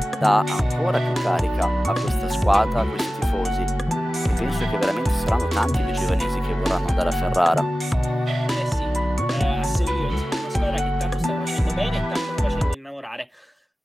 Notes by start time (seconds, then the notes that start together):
Already playing: C#3 A3 C#4 F#4 A4 F#5
0.02 closed hi-hat
0.13 cross-stick, closed hi-hat
0.20 D3
0.24 B3 D4 F#4 A5, closed hi-hat
0.29 F#4
0.47 F#5, closed hi-hat, open hi-hat
0.59 B2, kick, closed hi-hat
0.70 closed hi-hat
0.93 E5
1.16 D5 B5, cross-stick, snare, closed hi-hat
1.39 B1 A5, kick, closed hi-hat
1.62 B5, closed hi-hat
1.85 B2 C#6, closed hi-hat
1.96 cross-stick, snare
2.04 C#3 F#5
2.08 F#1 A3 C#4 C#5, kick, closed hi-hat
2.12 F#4
2.30 A1 A5, open hi-hat
2.42 C#2, kick
2.54 B4 B5, closed hi-hat
2.65 E1
2.76 C#2 A4
2.99 A5, cross-stick, snare, closed hi-hat
3.22 F#1 G5, kick, closed hi-hat
3.45 F#5, closed hi-hat
3.68 closed hi-hat
3.80 cross-stick, closed hi-hat
3.87 E3 A5, closed hi-hat
3.91 E3 B3 E4 G4 B4
3.95 G4
4.14 F#5, open hi-hat
4.25 D1, kick
4.37 closed hi-hat
4.60 E5
4.83 B4 B5, cross-stick, snare, closed hi-hat
5.06 E1 A5, kick, closed hi-hat
5.28 E2 B5, kick, closed hi-hat
5.40 closed hi-hat
5.51 C#6, snare, closed hi-hat
5.57 closed hi-hat
5.63 cross-stick, closed hi-hat
5.69 C#3, closed hi-hat
5.74 F#1 A3 C#4 F#4 C#5 F#5, kick, closed hi-hat
5.78 F#4
5.97 A5, open hi-hat
6.09 F#1, kick
6.20 B4 B5, closed hi-hat
6.43 A4
6.66 A5, cross-stick, snare, closed hi-hat
6.88 F#1 G5, kick, closed hi-hat
7.12 F#5, closed hi-hat
7.23 E1
7.35 closed hi-hat
7.46 cross-stick, closed hi-hat
7.53 D3
7.57 B3 D4 A5, closed hi-hat
7.62 F#4
7.80 F#5, closed hi-hat, open hi-hat
7.92 B2, kick, closed hi-hat
8.03 closed hi-hat
8.26 E5
8.49 D5 B5, cross-stick, snare, closed hi-hat
8.72 B1 A5, kick, closed hi-hat
8.95 B5, closed hi-hat
9.18 B2 C#6, closed hi-hat
9.29 cross-stick, snare
9.36 C#3 F#5
9.41 F#1 A3 C#4 C#5, kick, closed hi-hat
9.45 F#4
9.63 A1 A5, open hi-hat
9.75 C#2, kick
9.86 B4 B5, closed hi-hat
9.98 E1
10.09 C#2 A4
10.32 A5, cross-stick, snare, closed hi-hat
10.55 F#1 G5, kick, closed hi-hat
10.78 F#5, closed hi-hat
11.01 closed hi-hat
11.12 cross-stick, closed hi-hat
11.20 E3 E4 G4 B4 A5, closed hi-hat
11.24 B3
11.28 G4
11.47 F#5, open hi-hat
11.58 D1, kick
11.70 closed hi-hat
11.93 E5
12.15 B4 B5, cross-stick, snare, closed hi-hat
12.38 E1 A5, kick, closed hi-hat
12.61 E2 B5, kick, closed hi-hat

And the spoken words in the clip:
dà ancora più carica a questa squadra, a questi tifosi e penso che veramente saranno tanti i vigevanesi che vorranno andare a Ferrara. Eh sì, eh, a seguire insomma una squadra che tanto sta facendo bene e tanto sta facendo innamorare.